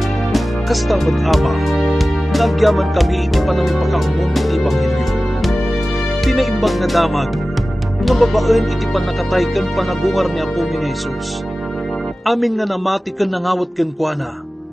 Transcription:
Already playing: fingered electric bass G1, grand piano G2 G3 D4 F4 A#4, tonewheel organ F3 A#3 D4 G4, string section D4 F4
0.01 string section G4, closed hi-hat
0.32 fingered electric bass A#1, grand piano A#2 G#3 D4 F4 A#4, tonewheel organ F3 A#3 D4 G#4, snare, closed hi-hat
0.38 string section G#3 D4 F4
0.67 closed hi-hat
1.00 fingered electric bass D2, closed hi-hat
1.31 fingered electric bass D#2, grand piano D#3 G3 D4 G4, tonewheel organ D#3 A#3, kick, closed hi-hat
1.35 tonewheel organ D4 G4, string section D4 G4 A#4, grand piano A#4
1.66 closed hi-hat
2.01 kick, closed hi-hat
2.31 grand piano D#3 G3 D4 A4, snare, closed hi-hat
2.41 grand piano A#4
2.66 grand piano A#5, closed hi-hat
2.83 grand piano G5
3.00 fingered electric bass C#2, grand piano F5, kick, closed hi-hat
3.31 fingered electric bass D2, grand piano D3 A3 D4 D#4, tonewheel organ D3 F#3 C4 F4, kick, closed hi-hat
3.35 string section F#4 A4 C5, grand piano C5
3.40 grand piano F#4, tonewheel organ F#4
3.67 closed hi-hat
4.02 string section A#4, closed hi-hat
4.33 grand piano A3 D4 F#4, string section F#4 A4 C5, snare, closed hi-hat
4.37 grand piano G4
4.44 grand piano A4
4.70 closed hi-hat
5.07 fingered electric bass F#1, closed hi-hat
5.42 fingered electric bass G1, grand piano G2 G3 D4 F4, tonewheel organ D3 G3 A#3 F4, string section D5, kick, closed hi-hat
5.46 string section F4 A#4, grand piano A#4
5.83 closed hi-hat
6.23 kick, closed hi-hat
6.63 grand piano G3 D4 F4 C5, snare
6.88 snare
7.33 mid tom
7.57 fingered electric bass F#1, mid tom
7.82 floor tom
8.00 grand piano G3
8.05 fingered electric bass G1, grand piano G2 D4, tonewheel organ D3 G3 A#3 F4, kick, crash
8.09 grand piano F4, string section A#4
8.15 grand piano A#4

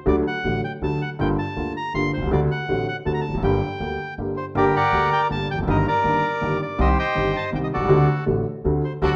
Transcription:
0.06 upright piano D2 D3 F#3 A3 F#4, upright bass D2, bandoneon D5
0.27 bandoneon F#5
0.44 upright bass A1, upright piano A1 A2 D3 F#3 A3 F#4
0.64 bandoneon G5
0.81 upright bass D2, upright piano D2 D3 F#3 A3 F#4, bandoneon A5
1.02 bandoneon F#5
1.19 upright piano G1 G2 D3 G3 A#3 F4, upright bass G1, bandoneon G5
1.39 bandoneon A5
1.56 upright piano D2 D3 G3 A#3 F4, upright bass D2
1.77 bandoneon A#5
1.94 upright bass G1, upright piano G1 G2 D3 G3 A#3 F4, bandoneon C6
2.14 upright bass B1, bandoneon C5
2.18 upright piano B1
2.22 upright piano C2, upright bass C2
2.26 upright bass C#2, upright piano C#2
2.31 upright piano D2 D3 A3 C4 F#4, upright bass D2, bandoneon D5
2.51 bandoneon F#5
2.69 upright bass A1, upright piano A1 A2 D3 A3 C4 F#4
2.88 bandoneon F#5
3.05 upright piano D2 D3 A3 C4 F#4, upright bass D2, bandoneon A5
3.14 bandoneon A#5
3.21 bandoneon A5
3.29 upright bass E1, upright piano E2
3.34 upright bass F1 F#1, upright piano F2 F#2
3.42 upright bass G1, upright piano G1 G2 D3 G3 A#3 G4, bandoneon G5
3.80 upright bass D2, upright piano D2 D3 G3 A#3 G4
4.18 upright bass G1, upright piano G1 G2 D3 G3 A#3 G4
4.37 bandoneon C5
4.55 upright bass G1, upright piano G1 G2 D3 G3 A#3 G4, bandoneon G4 A#4 D5
4.76 bandoneon A#4 D5 F#5
4.92 upright bass D2, upright piano D2 D3 G3 A#3 G4
5.13 bandoneon G5
5.29 upright piano G1 G2 D3 G3 A#3 G4, upright bass G1, bandoneon A5
5.51 upright bass E1, upright piano E2, bandoneon G5
5.58 upright bass F1, upright piano F2
5.62 upright bass F#1, upright piano F#2
5.67 upright piano G1 G2 D#3 A#3 D4 G4, upright bass G1, bandoneon A#4 D#5
5.88 bandoneon A#4 D5
6.04 upright piano G1 G2 D#3 A#3 D4 G4, upright bass G1
6.41 upright piano G1 G2 D#3 A#3 D4 G4, upright bass G1
6.62 bandoneon D5
6.78 upright piano C2 C3 D#3 G3 C4 G4, upright bass C2, bandoneon G4 C5 D#5
6.99 bandoneon C5 D#5 G5
7.15 upright piano G1 G2 D#3 G3 C4 G4, upright bass G1
7.36 bandoneon A5
7.52 upright piano C2 C3 D#3 G3 C4 G4, upright bass C2, bandoneon G5
7.64 bandoneon D#5
7.74 upright piano B1, upright bass B1, bandoneon F#4 A4 D5
7.80 upright piano C2, upright bass C2
7.85 upright piano C#2 D2 D3 A3, upright bass C#2
7.89 upright bass D2, upright piano C4 F#4
8.26 upright piano A1 A2 D3 A3 C4 F#4, upright bass A1
8.64 upright bass D2, upright piano D2 D3 A3 C4 F#4
8.85 bandoneon C5
9.02 upright piano D2 D3 F#3 A3 F#4, upright bass D2, string section A3 D4 F#4, bandoneon F#4 A4 D5

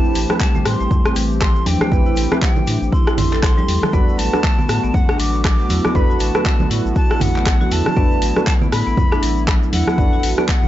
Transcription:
Already playing: analog synth pad E3 A3 C4 G4, synth stab C4 E4 G4 B4, flute A5
0.04 shaker
0.15 sub bass A1, marimba E3, open hi-hat, shaker
0.30 synth stab C4 E4 G4 B4, cross-stick, high conga, shaker
0.39 marimba G3, flute A5, kick, clap, shaker
0.55 marimba A3, low conga, shaker
0.65 sub bass A2, flute C6, cross-stick, open hi-hat, shaker
0.80 sub bass A1, marimba A3, shaker
0.91 kick, mid tom, low conga, shaker
1.05 marimba C4, cross-stick, shaker
1.16 sub bass A1, marimba E3, open hi-hat, shaker
1.31 shaker
1.41 marimba E3, flute C6, kick, cross-stick, clap, shaker
1.56 shaker
1.66 sub bass E2, marimba D4, flute G5, open hi-hat, high conga, shaker
1.81 marimba A3, cross-stick, high conga, shaker
1.92 sub bass A1, synth stab C4 E4 G4 B4, kick, mid tom, shaker
2.06 marimba E4, shaker
2.16 sub bass A1, open hi-hat, shaker
2.31 marimba A3, synth stab C4 E4 G4 B4, cross-stick, high conga, shaker
2.42 marimba E3, flute G5, kick, clap, shaker
2.56 high conga, low conga, shaker
2.67 sub bass A2, marimba D4, open hi-hat, shaker
2.82 sub bass A1, shaker
2.92 marimba E4, flute C6, kick, shaker
3.07 marimba E4, cross-stick, shaker
3.18 sub bass A1, marimba E4, flute C6, mid tom, open hi-hat, low conga, shaker
3.32 marimba A4, clap, shaker
3.43 flute C6, kick, cross-stick, clap, shaker
3.57 marimba G3, high conga, shaker
3.68 sub bass E2, open hi-hat, shaker
3.82 marimba A4, cross-stick, high conga, low conga, shaker
3.93 sub bass A1, analog synth pad D3 A3 B3 F#4, marimba B3, synth stab D4 F#4 A4 B4, flute B5, kick, mid tom, shaker
4.08 shaker
4.18 sub bass A1, marimba F#3, flute A5, open hi-hat, shaker
4.33 synth stab D4 F#4 A4 B4, cross-stick, high conga, shaker
4.44 marimba A3, kick, clap, shaker
4.58 marimba B3, low conga, shaker
4.69 sub bass A2, cross-stick, open hi-hat, shaker
4.84 sub bass A1, marimba B3, shaker
4.94 flute F#5, kick, mid tom, low conga, shaker
5.09 marimba D4, cross-stick, shaker
5.19 sub bass A1, marimba F#3, flute D6, open hi-hat, shaker
5.35 shaker
5.44 marimba F#3, flute D6, kick, cross-stick, clap, shaker
5.59 shaker
5.70 sub bass E2, marimba E4, open hi-hat, high conga, shaker
5.84 marimba B3, cross-stick, high conga, shaker
5.95 sub bass A1, synth stab D4 F#4 A4 B4, flute B5, kick, mid tom, shaker
6.10 marimba F#4, shaker
6.20 sub bass A1, flute A5, open hi-hat, shaker
6.35 marimba B3, synth stab D4 F#4 A4 B4, cross-stick, high conga, shaker
6.45 marimba F#3, kick, clap, shaker
6.60 high conga, low conga, shaker
6.70 sub bass A2, marimba E4, open hi-hat, shaker
6.85 sub bass A1, shaker
6.96 marimba F#4, flute A5, kick, shaker
7.11 marimba E4, cross-stick, shaker
7.20 sub bass A1, flute F#5, mid tom, open hi-hat, low conga, shaker
7.36 marimba B3, clap, shaker
7.46 kick, cross-stick, clap, shaker
7.61 marimba F#4, high conga, shaker
7.71 sub bass E2, marimba E4, flute A5, open hi-hat, shaker
7.86 cross-stick, high conga, low conga, shaker
7.96 sub bass A1, marimba B3, synth stab D4 F#4 A4 B4, analog synth pad E4, kick, mid tom, shaker
8.12 shaker
8.22 sub bass A1, marimba F#3, open hi-hat, shaker
8.36 synth stab D4 F#4 A4 B4, cross-stick, high conga, shaker
8.47 marimba A3, flute A5, kick, clap, shaker
8.61 marimba B3, low conga, shaker
8.72 sub bass A2, flute B5, cross-stick, open hi-hat, shaker
8.87 sub bass A1, marimba B3, shaker
8.97 kick, mid tom, low conga, shaker
9.12 marimba D4, cross-stick, shaker
9.22 sub bass A1, marimba F#3, open hi-hat, shaker
9.37 shaker
9.48 marimba F#3, flute B5, kick, cross-stick, clap, shaker
9.63 shaker
9.73 sub bass E2, marimba E4, flute F#5, open hi-hat, high conga, shaker
9.87 marimba B3, cross-stick, high conga, shaker
9.98 sub bass A1, synth stab D4 F#4 A4 B4, kick, mid tom, shaker
10.13 marimba F#4, shaker
10.23 sub bass A1, open hi-hat, shaker
10.38 marimba B3, synth stab D4 F#4 A4 B4, cross-stick, high conga, shaker
10.49 marimba F#3, flute F#5, kick, clap, shaker
10.63 high conga, low conga, shaker

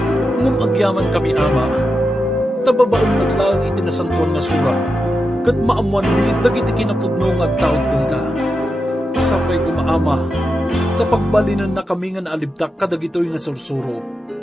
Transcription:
Already playing: fingered electric bass A1, clean electric guitar A2 E3 G3 C4 E4, upright piano G3 C4 E4 A4, soft synth lead G4
0.21 soft synth lead B4
0.40 fingered electric bass A1
0.60 fingered electric bass A2
0.98 fingered electric bass A1, clean electric guitar G3 C4 E4, soft synth lead A4
1.20 soft synth lead G4
1.36 fingered electric bass C2, clean electric guitar A2 E3 G3
1.40 clean electric guitar C4 E4, soft synth lead C5
1.77 fingered electric bass A1
2.57 soft synth lead B4
2.91 fingered electric bass G1, clean electric guitar G2 D3 F3 C4, upright piano F3 C4 D4
2.95 clean electric guitar F4, upright piano G4, soft synth lead A4
3.52 fingered electric bass G1, soft synth lead G4
3.71 fingered electric bass G2, soft synth lead A4
4.10 fingered electric bass F2, clean electric guitar F3 C4 F4
4.46 clean electric guitar G2 D3 F3, fingered electric bass G2
4.51 clean electric guitar C4 F4
4.88 fingered electric bass A1
5.46 fingered electric bass G1
5.66 fingered electric bass G1
6.02 fingered electric bass A1, clean electric guitar A2 E3 G3 C4 E4, upright piano G3 C4 E4
6.07 upright piano A4
6.62 fingered electric bass A1
6.82 fingered electric bass A2, soft synth lead C5
7.20 fingered electric bass A1, clean electric guitar G3 C4 E4
7.44 soft synth lead D5
7.58 fingered electric bass C2, clean electric guitar A2 E3 G3 C4 E4
7.63 soft synth lead E5
8.00 fingered electric bass A1
8.35 clean electric guitar E3 G3 C4 E4
8.80 soft synth lead C5
9.14 fingered electric bass F1, clean electric guitar F3 A3 C4 E4, upright piano C4 F4 E5
9.19 upright piano A4
9.75 fingered electric bass F1
9.95 fingered electric bass F2
10.31 fingered electric bass E2, clean electric guitar A3 C4 E4
10.69 fingered electric bass F2, clean electric guitar F3 A3
10.74 clean electric guitar C4
11.11 fingered electric bass G1

